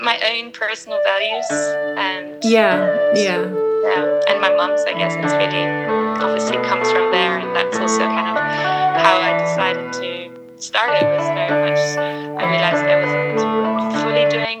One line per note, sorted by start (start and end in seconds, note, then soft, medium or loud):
0.00 0.87 E3 medium
0.88 1.23 D5 medium
0.88 1.21 D5 medium
1.20 1.30 E5 medium
1.20 1.53 E5 medium
1.30 1.51 F#5 medium
1.30 1.36 A5 medium
1.49 2.70 D3 medium
1.49 2.12 D5 medium
1.49 2.13 D5 medium
2.42 2.73 E5 medium
2.42 2.77 E5 medium
2.71 3.94 D3 medium
2.71 3.34 D5 medium
2.75 3.38 D5 medium
3.34 3.44 A4 medium
3.34 3.49 A4 medium
3.43 3.49 B4 medium
3.48 3.98 A4 medium
3.48 3.99 A4 medium
3.95 5.21 D3 medium
3.95 4.92 D5 medium
3.95 4.93 D5 medium
4.28 5.55 A3 soft
4.60 5.87 D4 soft
4.91 5.26 E3 medium
4.91 5.21 E4 medium
4.91 5.16 E5 medium
4.91 5.27 E5 medium
5.19 7.10 D3 medium
5.19 5.27 E5 soft
5.24 5.88 D3 medium
5.24 5.84 D4 medium
5.24 5.51 D5 medium
5.24 5.92 D5 medium
5.51 5.61 D5 medium
5.59 5.91 B4 medium
5.87 6.51 A2 medium
5.87 6.00 A3 medium
5.87 5.97 A4 medium
5.87 6.52 A4 medium
5.95 6.05 B4 medium
6.01 6.17 A3 medium
6.01 6.23 A4 medium
6.19 6.48 D4 medium
6.19 6.51 D5 medium
6.47 7.71 B2 medium
6.47 7.12 B2 medium
6.47 6.78 B3 medium
6.51 6.58 B4 medium
6.51 6.84 B4 medium
6.57 6.65 A4 medium
6.63 6.80 B4 medium
6.80 7.09 A3 medium
6.80 7.09 A4 medium
6.80 7.14 A4 medium
7.11 7.71 F#2 medium
7.11 7.40 F#3 medium
7.11 7.45 F#4 medium
7.11 7.43 F#4 medium
7.43 7.71 B3 medium
7.43 7.77 B4 medium
7.43 7.76 B4 medium
7.72 8.36 A2 medium
7.72 9.59 A2 medium
7.72 8.31 A3 medium
7.72 8.07 A4 medium
7.76 8.05 A4 medium
8.05 8.38 E5 loud
8.05 8.39 E5 medium
8.35 8.97 D3 medium
8.35 8.57 D4 medium
8.35 8.67 D5 medium
8.35 8.68 D5 medium
8.58 8.64 A4 medium
8.64 8.87 F#4 medium
8.64 8.96 F#5 loud
8.64 8.96 F#5 medium
8.88 8.95 F#4 medium
8.95 10.87 E3 medium
8.95 9.59 E3 medium
8.95 9.25 E4 medium
8.95 9.28 E5 medium
8.99 9.31 E5 medium
9.26 9.57 D4 medium
9.26 9.62 D5 medium
9.58 10.07 B2 medium
9.58 10.05 B3 medium
9.58 10.04 B4 medium
9.58 10.08 B4 medium
10.86 11.45 D3 medium
10.86 11.17 D4 medium
10.86 11.20 D5 medium
11.18 11.47 E4 medium
11.18 11.53 E5 loud
11.18 11.52 E5 medium
11.48 12.69 D3 medium
11.48 12.06 D3 medium
11.48 11.93 D4 medium
11.48 12.11 D5 medium
11.48 12.12 D5 medium
11.97 12.11 D4 medium
12.34 12.47 F#5 medium
12.40 12.69 E3 medium
12.40 12.70 E4 medium
12.40 12.73 E5 medium
12.46 12.75 E5 loud
12.71 13.93 D3 medium
12.71 13.35 D3 loud
12.71 13.01 D4 medium
12.71 13.06 D5 medium
12.71 13.05 D5 loud
13.03 13.25 B3 medium
13.03 13.25 B4 loud
13.03 13.34 B4 medium
13.25 13.34 B4 medium
13.30 13.98 A2 medium
13.30 13.35 B3 medium
13.30 13.64 A4 medium
13.34 13.64 A3 medium
13.34 13.66 A4 medium
13.62 13.93 E4 medium
13.62 13.75 E5 medium
13.62 13.95 E5 medium
13.76 13.84 B5 soft
13.76 13.78 D6 soft
13.84 13.86 A5 soft
13.89 13.95 E5 soft
13.94 14.45 D3 medium
13.94 14.45 D4 medium
13.94 14.45 D5 medium
14.25 14.45 A3 soft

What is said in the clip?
my own personal values and Yeah, and, yeah. yeah, and my mom's. I guess it's really obviously comes from there, and that's also kind of how I decided to start it. Was very much I realized I wasn't fully doing